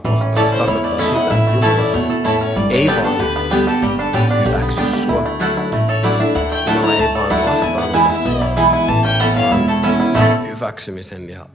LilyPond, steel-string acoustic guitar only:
\new Staff \with { instrumentName = "Steel-string acoustic guitar" } { \time 4/4 \key a \mixolydian \tempo 4 = 190 << { r4 <e a cis' e'>4 r4 <e a cis' e'>8 <cis' e'>8 | r4 <e a cis' e'>4 r2 | r4 <d g b g'>8 <b g'>8 r4 <d g b g'>8 <b g'>8 | r4 <d g b g'>4 r4 <d g b g'>4 |
r4 <fis a d' e'>4 r4 <fis a d' e'>8 <d' e'>8 | r4 <fis a d' e'>8 <d' e'>8 r4 <fis a d' e'>8 <d' e'>8 | r4 <e gis b e'>8 <b e'>8 r4 <e gis b e'>4 | r4 <e b cis' e'>4 r4 <e b cis' e'>4 |
<a, e b cis' e'>8 r2. r8 | } \\ { a,2 e,2 | a,2 b,4 a,4 | g,2 d2 | g,2 d2 |
d2 a,2 | d2 a,2 | e,2 b,2 | a,2 e,2 |
r1 | } >> }